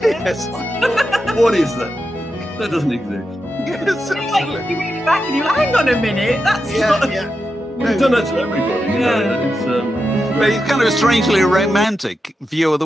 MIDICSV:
0, 0, Header, 1, 5, 480
1, 0, Start_track
1, 0, Tempo, 358209
1, 263, Time_signature, 3, 2, 24, 8
1, 7943, Tempo, 370370
1, 11303, Tempo, 355661
1, 15791, End_track
2, 0, Start_track
2, 0, Title_t, "Violin"
2, 0, Program_c, 0, 40
2, 14, Note_on_c, 0, 78, 60
2, 112, Note_off_c, 0, 78, 0
2, 260, Note_on_c, 0, 76, 75
2, 357, Note_off_c, 0, 76, 0
2, 502, Note_on_c, 0, 80, 77
2, 736, Note_off_c, 0, 80, 0
2, 746, Note_on_c, 0, 78, 82
2, 991, Note_on_c, 0, 76, 74
2, 1011, Note_off_c, 0, 78, 0
2, 1219, Note_on_c, 0, 75, 77
2, 1239, Note_off_c, 0, 76, 0
2, 1449, Note_on_c, 0, 73, 66
2, 1469, Note_off_c, 0, 75, 0
2, 1688, Note_on_c, 0, 75, 84
2, 1708, Note_off_c, 0, 73, 0
2, 2402, Note_on_c, 0, 78, 70
2, 2422, Note_off_c, 0, 75, 0
2, 2640, Note_on_c, 0, 80, 65
2, 2660, Note_off_c, 0, 78, 0
2, 2876, Note_off_c, 0, 80, 0
2, 2884, Note_on_c, 0, 76, 54
2, 3117, Note_off_c, 0, 76, 0
2, 3133, Note_on_c, 0, 75, 59
2, 3631, Note_on_c, 0, 73, 46
2, 3651, Note_off_c, 0, 75, 0
2, 4121, Note_off_c, 0, 73, 0
2, 4615, Note_on_c, 0, 76, 64
2, 5284, Note_off_c, 0, 76, 0
2, 5331, Note_on_c, 0, 80, 65
2, 5427, Note_off_c, 0, 80, 0
2, 5577, Note_on_c, 0, 81, 70
2, 5821, Note_on_c, 0, 80, 66
2, 5841, Note_off_c, 0, 81, 0
2, 6046, Note_off_c, 0, 80, 0
2, 6054, Note_on_c, 0, 78, 75
2, 6746, Note_off_c, 0, 78, 0
2, 6759, Note_on_c, 0, 81, 83
2, 7001, Note_on_c, 0, 83, 85
2, 7022, Note_off_c, 0, 81, 0
2, 7229, Note_on_c, 0, 81, 88
2, 7249, Note_off_c, 0, 83, 0
2, 7463, Note_on_c, 0, 78, 101
2, 7483, Note_off_c, 0, 81, 0
2, 7681, Note_off_c, 0, 78, 0
2, 7689, Note_on_c, 0, 75, 85
2, 7787, Note_off_c, 0, 75, 0
2, 7940, Note_on_c, 0, 76, 90
2, 8034, Note_off_c, 0, 76, 0
2, 8182, Note_on_c, 0, 73, 80
2, 8418, Note_on_c, 0, 75, 74
2, 8437, Note_off_c, 0, 73, 0
2, 8900, Note_off_c, 0, 75, 0
2, 8908, Note_on_c, 0, 75, 81
2, 9393, Note_on_c, 0, 76, 65
2, 9412, Note_off_c, 0, 75, 0
2, 9881, Note_off_c, 0, 76, 0
2, 10371, Note_on_c, 0, 61, 90
2, 10613, Note_on_c, 0, 59, 67
2, 10633, Note_off_c, 0, 61, 0
2, 10833, Note_on_c, 0, 64, 81
2, 10852, Note_off_c, 0, 59, 0
2, 11073, Note_on_c, 0, 63, 72
2, 11093, Note_off_c, 0, 64, 0
2, 11304, Note_off_c, 0, 63, 0
2, 11311, Note_on_c, 0, 64, 73
2, 11554, Note_on_c, 0, 66, 73
2, 11574, Note_off_c, 0, 64, 0
2, 11791, Note_off_c, 0, 66, 0
2, 11799, Note_on_c, 0, 64, 84
2, 11893, Note_off_c, 0, 64, 0
2, 12038, Note_on_c, 0, 63, 66
2, 12257, Note_off_c, 0, 63, 0
2, 12265, Note_on_c, 0, 64, 85
2, 12509, Note_on_c, 0, 61, 75
2, 12529, Note_off_c, 0, 64, 0
2, 12758, Note_on_c, 0, 59, 62
2, 12778, Note_off_c, 0, 61, 0
2, 13235, Note_off_c, 0, 59, 0
2, 13242, Note_on_c, 0, 76, 66
2, 13682, Note_off_c, 0, 76, 0
2, 13721, Note_on_c, 0, 76, 69
2, 14186, Note_off_c, 0, 76, 0
2, 14197, Note_on_c, 0, 76, 59
2, 14423, Note_on_c, 0, 75, 68
2, 14443, Note_off_c, 0, 76, 0
2, 14678, Note_on_c, 0, 73, 76
2, 14698, Note_off_c, 0, 75, 0
2, 15139, Note_off_c, 0, 73, 0
2, 15147, Note_on_c, 0, 73, 76
2, 15613, Note_off_c, 0, 73, 0
2, 15637, Note_on_c, 0, 73, 67
2, 15791, Note_off_c, 0, 73, 0
2, 15791, End_track
3, 0, Start_track
3, 0, Title_t, "Grand piano"
3, 0, Program_c, 1, 0
3, 0, Control_c, 1, 64, 127
3, 0, Note_on_c, 1, 35, 41
3, 0, Note_on_c, 1, 42, 35
3, 0, Note_on_c, 1, 59, 33
3, 0, Note_on_c, 1, 66, 35
3, 0, Note_on_c, 1, 71, 41
3, 29, Note_off_c, 1, 66, 0
3, 29, Note_on_c, 1, 66, 39
3, 167, Note_off_c, 1, 71, 0
3, 224, Note_off_c, 1, 35, 0
3, 252, Note_on_c, 1, 35, 50
3, 266, Note_off_c, 1, 66, 0
3, 290, Control_c, 1, 64, 0
3, 301, Note_off_c, 1, 42, 0
3, 301, Note_off_c, 1, 59, 0
3, 510, Control_c, 1, 64, 127
3, 510, Note_on_c, 1, 59, 48
3, 747, Note_on_c, 1, 64, 48
3, 886, Note_off_c, 1, 59, 0
3, 985, Note_on_c, 1, 68, 45
3, 1121, Note_off_c, 1, 64, 0
3, 1204, Note_on_c, 1, 71, 51
3, 1354, Note_off_c, 1, 68, 0
3, 1443, Note_on_c, 1, 68, 49
3, 1580, Note_off_c, 1, 71, 0
3, 1629, Note_off_c, 1, 35, 0
3, 1666, Note_on_c, 1, 35, 57
3, 1676, Note_off_c, 1, 68, 0
3, 1703, Control_c, 1, 64, 0
3, 1901, Note_on_c, 1, 59, 43
3, 1903, Control_c, 1, 64, 127
3, 2153, Note_on_c, 1, 66, 44
3, 2289, Note_off_c, 1, 59, 0
3, 2389, Note_on_c, 1, 71, 39
3, 2536, Note_off_c, 1, 66, 0
3, 2597, Note_off_c, 1, 35, 0
3, 2625, Note_on_c, 1, 40, 48
3, 2630, Note_off_c, 1, 71, 0
3, 2657, Control_c, 1, 64, 0
3, 2851, Control_c, 1, 64, 127
3, 2878, Note_on_c, 1, 71, 38
3, 2879, Note_on_c, 1, 64, 32
3, 3094, Note_off_c, 1, 71, 0
3, 3095, Note_off_c, 1, 64, 0
3, 3098, Note_off_c, 1, 40, 0
3, 3114, Note_on_c, 1, 42, 43
3, 3144, Control_c, 1, 64, 0
3, 3327, Control_c, 1, 64, 127
3, 3363, Note_on_c, 1, 59, 32
3, 3619, Note_on_c, 1, 61, 31
3, 3763, Note_off_c, 1, 59, 0
3, 3873, Note_on_c, 1, 71, 31
3, 4015, Note_off_c, 1, 61, 0
3, 4082, Note_off_c, 1, 42, 0
3, 4117, Note_off_c, 1, 71, 0
3, 4118, Note_on_c, 1, 42, 41
3, 4141, Control_c, 1, 64, 0
3, 4336, Control_c, 1, 64, 127
3, 4364, Note_on_c, 1, 61, 27
3, 4369, Note_on_c, 1, 73, 31
3, 4583, Note_off_c, 1, 61, 0
3, 4586, Note_off_c, 1, 73, 0
3, 4595, Note_off_c, 1, 42, 0
3, 4602, Note_on_c, 1, 37, 49
3, 4633, Control_c, 1, 64, 0
3, 4840, Note_on_c, 1, 56, 38
3, 4846, Control_c, 1, 64, 127
3, 5076, Note_on_c, 1, 61, 40
3, 5230, Note_off_c, 1, 56, 0
3, 5312, Note_on_c, 1, 73, 37
3, 5468, Note_off_c, 1, 61, 0
3, 5556, Note_on_c, 1, 68, 43
3, 5705, Note_off_c, 1, 73, 0
3, 5795, Note_on_c, 1, 73, 41
3, 5945, Note_off_c, 1, 68, 0
3, 6002, Note_off_c, 1, 37, 0
3, 6024, Note_on_c, 1, 33, 53
3, 6040, Note_off_c, 1, 73, 0
3, 6075, Control_c, 1, 64, 0
3, 6269, Note_on_c, 1, 57, 44
3, 6303, Control_c, 1, 64, 127
3, 6502, Note_on_c, 1, 64, 51
3, 6655, Note_off_c, 1, 57, 0
3, 6750, Note_on_c, 1, 73, 47
3, 6890, Note_off_c, 1, 64, 0
3, 6975, Note_on_c, 1, 69, 59
3, 7131, Note_off_c, 1, 73, 0
3, 7216, Note_on_c, 1, 73, 52
3, 7361, Note_off_c, 1, 69, 0
3, 7410, Note_off_c, 1, 33, 0
3, 7453, Note_on_c, 1, 35, 74
3, 7458, Note_off_c, 1, 73, 0
3, 7490, Control_c, 1, 64, 0
3, 7680, Control_c, 1, 64, 127
3, 7689, Note_on_c, 1, 63, 53
3, 7689, Note_on_c, 1, 71, 52
3, 7911, Note_off_c, 1, 63, 0
3, 7911, Note_off_c, 1, 71, 0
3, 7922, Note_off_c, 1, 35, 0
3, 7930, Note_on_c, 1, 37, 66
3, 7968, Control_c, 1, 64, 0
3, 8167, Control_c, 1, 64, 127
3, 8168, Note_on_c, 1, 61, 47
3, 8171, Note_on_c, 1, 71, 50
3, 8384, Note_off_c, 1, 61, 0
3, 8385, Note_off_c, 1, 71, 0
3, 8392, Note_off_c, 1, 37, 0
3, 8395, Note_on_c, 1, 35, 59
3, 8435, Control_c, 1, 64, 0
3, 8640, Control_c, 1, 64, 127
3, 8647, Note_on_c, 1, 61, 41
3, 8652, Note_on_c, 1, 71, 47
3, 8870, Note_off_c, 1, 61, 0
3, 8873, Note_off_c, 1, 71, 0
3, 8874, Note_off_c, 1, 35, 0
3, 8883, Note_on_c, 1, 40, 56
3, 8922, Control_c, 1, 64, 0
3, 9118, Control_c, 1, 64, 127
3, 9131, Note_on_c, 1, 56, 45
3, 9376, Note_on_c, 1, 59, 43
3, 9528, Note_off_c, 1, 56, 0
3, 9622, Note_on_c, 1, 71, 42
3, 9774, Note_off_c, 1, 59, 0
3, 9860, Note_on_c, 1, 68, 42
3, 10019, Note_off_c, 1, 71, 0
3, 10115, Note_on_c, 1, 71, 38
3, 10259, Note_off_c, 1, 68, 0
3, 10312, Note_off_c, 1, 40, 0
3, 10357, Note_on_c, 1, 40, 59
3, 10360, Note_off_c, 1, 71, 0
3, 10388, Control_c, 1, 64, 0
3, 10573, Control_c, 1, 64, 127
3, 10589, Note_off_c, 1, 40, 0
3, 10589, Note_on_c, 1, 56, 47
3, 10598, Note_on_c, 1, 64, 49
3, 10599, Note_on_c, 1, 71, 52
3, 10805, Note_off_c, 1, 56, 0
3, 10811, Note_off_c, 1, 64, 0
3, 10811, Note_off_c, 1, 71, 0
3, 10828, Note_on_c, 1, 56, 47
3, 10835, Note_on_c, 1, 64, 50
3, 10841, Note_on_c, 1, 71, 50
3, 11042, Note_off_c, 1, 56, 0
3, 11046, Note_off_c, 1, 64, 0
3, 11049, Note_off_c, 1, 71, 0
3, 11071, Note_on_c, 1, 56, 45
3, 11073, Note_on_c, 1, 64, 45
3, 11078, Note_on_c, 1, 71, 48
3, 11280, Note_off_c, 1, 56, 0
3, 11281, Note_off_c, 1, 64, 0
3, 11284, Note_off_c, 1, 71, 0
3, 11301, Note_on_c, 1, 56, 49
3, 11312, Note_on_c, 1, 64, 45
3, 11313, Note_on_c, 1, 71, 51
3, 11519, Note_off_c, 1, 56, 0
3, 11525, Note_off_c, 1, 64, 0
3, 11526, Note_off_c, 1, 71, 0
3, 11541, Note_on_c, 1, 56, 46
3, 11547, Note_on_c, 1, 64, 46
3, 11551, Note_on_c, 1, 71, 47
3, 11760, Note_off_c, 1, 56, 0
3, 11763, Note_off_c, 1, 64, 0
3, 11765, Note_off_c, 1, 71, 0
3, 11787, Note_on_c, 1, 44, 62
3, 11813, Control_c, 1, 64, 0
3, 12010, Control_c, 1, 64, 127
3, 12021, Note_off_c, 1, 44, 0
3, 12028, Note_on_c, 1, 56, 51
3, 12035, Note_on_c, 1, 64, 48
3, 12040, Note_on_c, 1, 71, 50
3, 12246, Note_off_c, 1, 56, 0
3, 12250, Note_off_c, 1, 64, 0
3, 12252, Note_off_c, 1, 71, 0
3, 12269, Note_on_c, 1, 56, 50
3, 12275, Note_on_c, 1, 64, 50
3, 12284, Note_on_c, 1, 71, 51
3, 12487, Note_off_c, 1, 56, 0
3, 12490, Note_off_c, 1, 64, 0
3, 12495, Note_off_c, 1, 71, 0
3, 12514, Note_on_c, 1, 56, 47
3, 12521, Note_on_c, 1, 64, 48
3, 12526, Note_on_c, 1, 71, 49
3, 12729, Note_off_c, 1, 56, 0
3, 12733, Note_off_c, 1, 64, 0
3, 12736, Note_off_c, 1, 71, 0
3, 12754, Note_on_c, 1, 56, 51
3, 12759, Note_on_c, 1, 64, 52
3, 12762, Note_on_c, 1, 71, 52
3, 12969, Note_off_c, 1, 56, 0
3, 12972, Note_off_c, 1, 64, 0
3, 12973, Note_off_c, 1, 71, 0
3, 12998, Note_on_c, 1, 56, 53
3, 13001, Note_on_c, 1, 64, 44
3, 13008, Note_on_c, 1, 71, 53
3, 13211, Note_off_c, 1, 56, 0
3, 13213, Note_off_c, 1, 64, 0
3, 13217, Note_off_c, 1, 71, 0
3, 13235, Note_on_c, 1, 37, 70
3, 13260, Control_c, 1, 64, 0
3, 13466, Note_off_c, 1, 37, 0
3, 13473, Control_c, 1, 64, 127
3, 13478, Note_on_c, 1, 56, 56
3, 13483, Note_on_c, 1, 64, 51
3, 13488, Note_on_c, 1, 68, 62
3, 13684, Note_off_c, 1, 56, 0
3, 13693, Note_off_c, 1, 64, 0
3, 13696, Note_off_c, 1, 68, 0
3, 13704, Note_on_c, 1, 56, 53
3, 13713, Note_on_c, 1, 64, 48
3, 13724, Note_on_c, 1, 68, 58
3, 13923, Note_off_c, 1, 56, 0
3, 13928, Note_off_c, 1, 64, 0
3, 13934, Note_off_c, 1, 68, 0
3, 13956, Note_on_c, 1, 56, 51
3, 13960, Note_on_c, 1, 64, 50
3, 13967, Note_on_c, 1, 68, 55
3, 14170, Note_off_c, 1, 56, 0
3, 14172, Note_off_c, 1, 64, 0
3, 14176, Note_off_c, 1, 68, 0
3, 14194, Note_on_c, 1, 56, 53
3, 14195, Note_on_c, 1, 64, 56
3, 14205, Note_on_c, 1, 68, 60
3, 14407, Note_off_c, 1, 56, 0
3, 14408, Note_off_c, 1, 64, 0
3, 14414, Note_off_c, 1, 68, 0
3, 14435, Note_on_c, 1, 56, 54
3, 14439, Note_on_c, 1, 64, 53
3, 14444, Note_on_c, 1, 68, 58
3, 14649, Note_off_c, 1, 56, 0
3, 14652, Note_off_c, 1, 64, 0
3, 14654, Note_off_c, 1, 68, 0
3, 14674, Note_on_c, 1, 40, 76
3, 14698, Control_c, 1, 64, 0
3, 14906, Note_off_c, 1, 40, 0
3, 14916, Note_on_c, 1, 56, 54
3, 14923, Control_c, 1, 64, 127
3, 14927, Note_on_c, 1, 61, 57
3, 14930, Note_on_c, 1, 68, 64
3, 15129, Note_off_c, 1, 56, 0
3, 15135, Note_off_c, 1, 61, 0
3, 15136, Note_off_c, 1, 68, 0
3, 15165, Note_on_c, 1, 56, 58
3, 15173, Note_on_c, 1, 68, 67
3, 15174, Note_on_c, 1, 61, 59
3, 15371, Note_off_c, 1, 56, 0
3, 15376, Note_off_c, 1, 61, 0
3, 15376, Note_off_c, 1, 68, 0
3, 15397, Note_on_c, 1, 56, 55
3, 15406, Note_on_c, 1, 61, 53
3, 15409, Note_on_c, 1, 68, 60
3, 15606, Note_off_c, 1, 56, 0
3, 15611, Note_off_c, 1, 61, 0
3, 15612, Note_off_c, 1, 68, 0
3, 15644, Note_on_c, 1, 56, 53
3, 15650, Note_on_c, 1, 61, 55
3, 15651, Note_on_c, 1, 68, 62
3, 15791, Note_off_c, 1, 56, 0
3, 15791, Note_off_c, 1, 61, 0
3, 15791, Note_off_c, 1, 68, 0
3, 15791, End_track
4, 0, Start_track
4, 0, Title_t, "Cello"
4, 0, Program_c, 2, 42
4, 0, Note_on_c, 2, 66, 42
4, 256, Note_on_c, 2, 68, 56
4, 276, Note_off_c, 2, 66, 0
4, 731, Note_off_c, 2, 68, 0
4, 739, Note_on_c, 2, 64, 56
4, 1681, Note_on_c, 2, 63, 55
4, 1702, Note_off_c, 2, 64, 0
4, 2156, Note_on_c, 2, 66, 48
4, 2176, Note_off_c, 2, 63, 0
4, 2634, Note_off_c, 2, 66, 0
4, 2642, Note_on_c, 2, 68, 58
4, 3129, Note_on_c, 2, 66, 44
4, 3149, Note_off_c, 2, 68, 0
4, 4368, Note_off_c, 2, 66, 0
4, 5097, Note_on_c, 2, 68, 52
4, 5564, Note_on_c, 2, 64, 57
4, 5584, Note_off_c, 2, 68, 0
4, 6024, Note_off_c, 2, 64, 0
4, 6032, Note_on_c, 2, 66, 59
4, 6503, Note_off_c, 2, 66, 0
4, 6509, Note_on_c, 2, 69, 61
4, 6993, Note_on_c, 2, 66, 74
4, 7013, Note_off_c, 2, 69, 0
4, 7449, Note_off_c, 2, 66, 0
4, 7457, Note_on_c, 2, 63, 68
4, 7940, Note_on_c, 2, 61, 59
4, 7960, Note_off_c, 2, 63, 0
4, 8896, Note_off_c, 2, 61, 0
4, 8903, Note_on_c, 2, 68, 57
4, 10101, Note_off_c, 2, 68, 0
4, 10376, Note_on_c, 2, 61, 85
4, 10467, Note_off_c, 2, 61, 0
4, 10601, Note_on_c, 2, 59, 72
4, 10842, Note_on_c, 2, 64, 78
4, 10862, Note_off_c, 2, 59, 0
4, 11070, Note_on_c, 2, 63, 79
4, 11090, Note_off_c, 2, 64, 0
4, 11297, Note_on_c, 2, 64, 93
4, 11317, Note_off_c, 2, 63, 0
4, 11538, Note_on_c, 2, 66, 81
4, 11558, Note_off_c, 2, 64, 0
4, 11765, Note_off_c, 2, 66, 0
4, 11773, Note_on_c, 2, 64, 84
4, 11873, Note_off_c, 2, 64, 0
4, 12019, Note_on_c, 2, 63, 82
4, 12118, Note_off_c, 2, 63, 0
4, 12273, Note_on_c, 2, 64, 76
4, 12519, Note_on_c, 2, 61, 78
4, 12539, Note_off_c, 2, 64, 0
4, 12755, Note_on_c, 2, 59, 78
4, 12775, Note_off_c, 2, 61, 0
4, 13234, Note_off_c, 2, 59, 0
4, 13251, Note_on_c, 2, 57, 91
4, 13495, Note_on_c, 2, 56, 79
4, 13515, Note_off_c, 2, 57, 0
4, 13701, Note_off_c, 2, 56, 0
4, 13709, Note_on_c, 2, 61, 88
4, 13945, Note_off_c, 2, 61, 0
4, 13968, Note_on_c, 2, 59, 76
4, 14060, Note_off_c, 2, 59, 0
4, 14188, Note_on_c, 2, 61, 101
4, 14421, Note_off_c, 2, 61, 0
4, 14429, Note_on_c, 2, 63, 93
4, 14661, Note_on_c, 2, 61, 103
4, 14681, Note_off_c, 2, 63, 0
4, 14907, Note_off_c, 2, 61, 0
4, 14918, Note_on_c, 2, 59, 98
4, 15012, Note_off_c, 2, 59, 0
4, 15165, Note_on_c, 2, 61, 86
4, 15257, Note_off_c, 2, 61, 0
4, 15397, Note_on_c, 2, 57, 82
4, 15490, Note_off_c, 2, 57, 0
4, 15635, Note_on_c, 2, 56, 87
4, 15791, Note_off_c, 2, 56, 0
4, 15791, End_track
5, 0, Start_track
5, 0, Title_t, "Viola"
5, 0, Program_c, 3, 41
5, 0, Note_on_c, 3, 59, 42
5, 251, Note_off_c, 3, 59, 0
5, 262, Note_on_c, 3, 56, 45
5, 747, Note_on_c, 3, 58, 52
5, 767, Note_off_c, 3, 56, 0
5, 1202, Note_off_c, 3, 58, 0
5, 1210, Note_on_c, 3, 59, 53
5, 1667, Note_off_c, 3, 59, 0
5, 1684, Note_on_c, 3, 59, 54
5, 2153, Note_on_c, 3, 58, 46
5, 2173, Note_off_c, 3, 59, 0
5, 2624, Note_off_c, 3, 58, 0
5, 2632, Note_on_c, 3, 56, 44
5, 3099, Note_off_c, 3, 56, 0
5, 3107, Note_on_c, 3, 59, 42
5, 4108, Note_on_c, 3, 58, 39
5, 4128, Note_off_c, 3, 59, 0
5, 4359, Note_off_c, 3, 58, 0
5, 4615, Note_on_c, 3, 61, 49
5, 6040, Note_on_c, 3, 64, 55
5, 6060, Note_off_c, 3, 61, 0
5, 7461, Note_off_c, 3, 64, 0
5, 7467, Note_on_c, 3, 63, 60
5, 7945, Note_on_c, 3, 59, 61
5, 7964, Note_off_c, 3, 63, 0
5, 8410, Note_on_c, 3, 57, 53
5, 8429, Note_off_c, 3, 59, 0
5, 8877, Note_on_c, 3, 56, 54
5, 8896, Note_off_c, 3, 57, 0
5, 10112, Note_off_c, 3, 56, 0
5, 10846, Note_on_c, 3, 68, 63
5, 11276, Note_off_c, 3, 68, 0
5, 11314, Note_on_c, 3, 73, 73
5, 11798, Note_on_c, 3, 71, 63
5, 11818, Note_off_c, 3, 73, 0
5, 13227, Note_off_c, 3, 71, 0
5, 13235, Note_on_c, 3, 73, 79
5, 13721, Note_on_c, 3, 76, 76
5, 13741, Note_off_c, 3, 73, 0
5, 14201, Note_on_c, 3, 64, 72
5, 14221, Note_off_c, 3, 76, 0
5, 14688, Note_on_c, 3, 68, 92
5, 14708, Note_off_c, 3, 64, 0
5, 15791, Note_off_c, 3, 68, 0
5, 15791, End_track
0, 0, End_of_file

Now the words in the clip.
Yes, what, what is that? That doesn't exist. yes, Like, absolutely. you read it back and you're like, hang on a minute, that's Yeah, not. yeah. They've done that to everybody. You know, it's um, it's But it's kind of a strangely romantic view of the